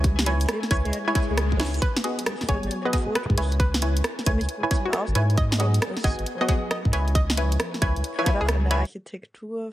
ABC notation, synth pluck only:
X:1
M:4/4
L:1/16
Q:"Swing 16ths" 1/4=135
K:C#dor
V:1 name="Synth pluck"
z16 | B z4 z c z2 B z2 B2 z2 | B2 z8 z F z4 | d z4 z d z2 d z2 d2 z2 |
d2 z8 z G z4 |]